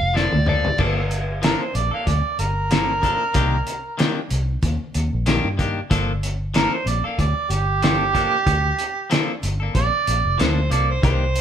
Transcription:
Already playing: F5
0.01 F1
0.14 F3 A#3 D4 A4 D5, snare
0.33 D2, high tom
0.46 F3 A#3 D4 A4 D5, mid tom
0.65 floor tom
0.78 G1 F3 A#3 D4 A4, kick, crash
1.11 closed hi-hat
1.42 F3 A#3 D4 A4 A#4, snare, closed hi-hat
1.63 C5
1.75 A#1 D5, closed hi-hat
1.91 A#3 D4 A4 F5
2.07 D2 D5, kick, closed hi-hat
2.39 G1 A#4, closed hi-hat
2.71 F3 A#3 D4 A4, snare, closed hi-hat
3.02 F3 A#3 D4 A4, kick, closed hi-hat
3.34 C2 D#3 A#3 D4 G4, kick, closed hi-hat
3.67 closed hi-hat
3.98 D#3 A#3 D4 G4, snare, closed hi-hat
4.30 C2, closed hi-hat
4.63 D#2, kick, closed hi-hat
4.94 D#2, closed hi-hat
5.13 A#1
5.26 D#3 A#3 D4 G4, snare, closed hi-hat
5.44 G2
5.58 D#3 A#3 D4 G4, kick, closed hi-hat
5.90 G1 F3 A#3 D4 A4, kick, closed hi-hat
6.23 closed hi-hat
6.54 F3 A#3 D4 A4 A#4, snare, closed hi-hat
6.74 C5
6.86 A#1 D5, closed hi-hat
7.04 A#3 D4 A4 F5
7.18 D2 D5, kick, closed hi-hat
7.50 G1 G4, closed hi-hat
7.82 F3 A#3 D4 A4, snare, closed hi-hat
8.13 F3 A#3 D4 A4, kick, closed hi-hat
8.46 D2, kick, closed hi-hat
8.79 closed hi-hat
9.10 F3 A#3 D4 A4, snare, closed hi-hat
9.43 G1, closed hi-hat
9.60 A#3 D4 A4
9.75 A#1 D5, kick, closed hi-hat
10.07 A#1, closed hi-hat
10.25 F1
10.38 D2 F3 A#3 D4 A4 C5, snare, closed hi-hat
10.70 C2 F3 A#3 D4 A4 D5, closed hi-hat
10.90 C5
11.02 C2 D#3 A#3 D4 G4 C5, kick, closed hi-hat
11.35 closed hi-hat

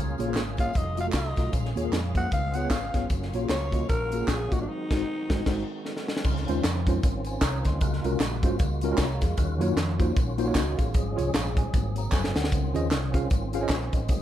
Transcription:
Already playing: C#2 C#3 A#3 C#4 F4 G#4 F5
0.00 G#3 A#3 C#4
0.18 A#1 A#3 F4 G#4 C#5, closed hi-hat, tambourine
0.28 A#3 F4 G#4 C5
0.34 G#1, snare, clap, closed hi-hat, tambourine
0.57 A#3 F4 G#4 C#5 F5, kick, closed hi-hat, tambourine
0.73 F1 F#3 A3 D#4 F#4 D#5, kick, closed hi-hat, tambourine
0.97 A3 F4 F#4 D#5 F5, closed hi-hat, tambourine
1.07 A3 F4 F#4 A4
1.12 C2, kick, snare, clap, closed hi-hat, tambourine
1.16 D#5
1.36 B1 A3 F4 F#4 D#5, kick, snare, closed hi-hat, tambourine
1.52 A#1 A#2 G#3 A#3 C#4 F4 G#4, kick, closed hi-hat, tambourine
1.65 snare
1.76 D#2 A#3 F4 G#4 C#5, closed hi-hat, tambourine
1.84 A#3 F4 G#4 A#4
1.92 F2, snare, clap, closed hi-hat, tambourine
2.15 A#3 F4 G#4 C5 F#5, kick, closed hi-hat, tambourine
2.30 C#2 C#3 B3 F5, kick, closed hi-hat, tambourine
2.54 B3 F4 G#4 C#5 F#5, closed hi-hat, tambourine
2.63 B3 F4 G#4 C#5
2.70 G#1 F5, kick, snare, clap, closed hi-hat, tambourine
2.94 G1 B3 F4 G#4 C#5, kick, snare, closed hi-hat, tambourine
3.09 F#1 F#3 A#3 F#4 F5, kick, closed hi-hat, tambourine
3.23 snare
3.33 A#1 A#3 F4 F#4 C#5, closed hi-hat, tambourine
3.42 A#3 F4 F#4 G#4
3.49 C#2 C#5, snare, clap, closed hi-hat, tambourine
3.72 A#3 F4 F#4 D#5, kick, closed hi-hat, tambourine
3.89 A#1 A#4, kick, closed hi-hat, tambourine
4.12 A#3 F4 F#4 G#4, closed hi-hat, tambourine
4.22 A#3 F4 F#4 G#4
4.28 A#1 G#4, kick, snare, clap, closed hi-hat, tambourine
4.51 A1 A#3 F4 F#4 D#5, kick, closed hi-hat, tambourine
4.61 D4
4.67 D#3 G#3 C4 D#4
4.91 G#1 G#3 D#4 F#4 C5, kick, snare, crash
5.29 G#1 G#3 D#4 F#4 C5, kick, snare
5.46 G#1 G#3 D#4 F#4 C5, kick, snare, crash
5.86 snare
5.97 snare
6.08 snare
6.17 snare
6.24 C#2 C#3 D#3 C4 C#4 F4, kick, crash, tambourine
6.37 snare
6.48 D#2 G#3 C#4 D#4 F4 C5, closed hi-hat, tambourine
6.64 F2, snare, clap, closed hi-hat, tambourine
6.87 G#3 C#4 D#4 F4 C5, kick, closed hi-hat, tambourine
7.03 G#1, kick, closed hi-hat, tambourine
7.25 C5 G#5, closed hi-hat, tambourine
7.41 C2 C#5 A#5, kick, snare, clap, closed hi-hat, tambourine
7.65 D2 D#5 C6, kick, snare, closed hi-hat, tambourine
7.81 C#2 C#3 G#3 A#3 F4 F#4, kick, closed hi-hat, tambourine
7.93 snare
8.04 C2 G#3 C#4 F4 F#4 A#4, closed hi-hat, tambourine
8.20 A#1, snare, clap, closed hi-hat, tambourine
8.43 G#1 G#3 C#4 F4 F#4 C5, kick, closed hi-hat, tambourine
8.59 C#2, kick, closed hi-hat, tambourine
8.81 G#3 C#4 F4 F#4 A#4, closed hi-hat, tambourine
8.91 G#3 C#4 F4 F#4 A#4
8.97 C2 A#5, kick, snare, clap, closed hi-hat, tambourine
9.21 E2 G#4 F5, kick, snare, closed hi-hat, tambourine
9.37 D#2 D#3 C#4 F4 F#4, kick, closed hi-hat, tambourine
9.60 F#2 A#3 D#4 F4 F#4 C#5, closed hi-hat, tambourine
9.76 F2, snare, clap, closed hi-hat, tambourine
10.00 A#3 D#4 F4 F#4 C5, kick, closed hi-hat, tambourine
10.16 A#1, kick, closed hi-hat, tambourine
10.38 A#3 D#4 F4 F#4 C5, closed hi-hat, tambourine
10.46 A#3 D#4 F4 F#4 C#5
10.55 C#2 F#4, kick, snare, clap, closed hi-hat, tambourine
10.78 A1 G#4 F5, kick, closed hi-hat, tambourine
10.94 G#1 G#2 F3 G#3 G#4, kick, closed hi-hat, tambourine
11.16 C2 F4 G#4 C#5, closed hi-hat, tambourine
11.34 A#1 G#4 F5, snare, clap, closed hi-hat, tambourine
11.57 C5 G#5, kick, closed hi-hat, tambourine
11.74 G#1 G#2 F#3 A#3 C4, kick, closed hi-hat, tambourine
11.96 A#5, closed hi-hat, tambourine
12.12 F#1 C5 G#5, kick, snare, clap, tambourine
12.24 snare
12.35 D2 A#4 F#5, snare, tambourine
12.44 snare
12.51 C#2 C#3 D#3 C#4 F4, kick, closed hi-hat, tambourine
12.74 D#2 C#4 F4 G#4 C5 D#5, closed hi-hat, tambourine
12.91 C2, snare, clap, closed hi-hat, tambourine
13.14 C#4 F4 G#4 C5 F5, kick, closed hi-hat, tambourine
13.30 G#1, kick, closed hi-hat, tambourine
13.53 C#4 F4 G#4 C5 F5, closed hi-hat, tambourine
13.61 C#4 F4 G#4 C5 D#5
13.68 A#1 C5 G#5, kick, snare, clap, closed hi-hat, tambourine
13.93 A1 D#5, kick, closed hi-hat, tambourine
14.08 G#1 G#2 F#3 A#3 G#4, kick, closed hi-hat, tambourine

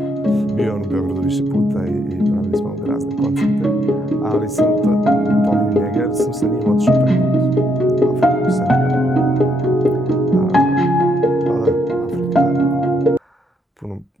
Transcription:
Already playing: C#3 C#4 F4 D#5
0.24 G#3 C#5
0.59 G#4
0.90 C#4
1.22 C#3
1.54 G#3
1.87 F4
2.20 G#3
2.53 G#4
2.86 C#4
3.18 C#3
3.41 G#3
3.64 D#4 C#5
3.88 G#4
4.11 D#4
4.34 G#4
4.58 D#4 D#5
4.83 G#3
5.06 C#4 F5
5.30 G#3
5.52 D#4
5.76 G#4
5.96 D#4
6.19 G#4
6.42 D#4
6.66 G#3
6.87 C3 D#5
7.10 F#3
7.34 D#4
7.57 G#4
7.80 F#4
8.02 G#4
8.22 D#4 F5
8.47 F#3
8.70 C3 F#5
8.93 C4
9.16 D#4
9.40 G#4
9.64 F#4
9.85 G#4
10.09 D#4
10.32 F#3
10.54 C#3 G#5
10.77 F3
11.00 F4
11.23 A#4
11.46 F4
11.67 A#4
11.90 F4
12.13 F3
12.36 C#3 F5
12.60 C#4
12.83 F4
13.06 A#4

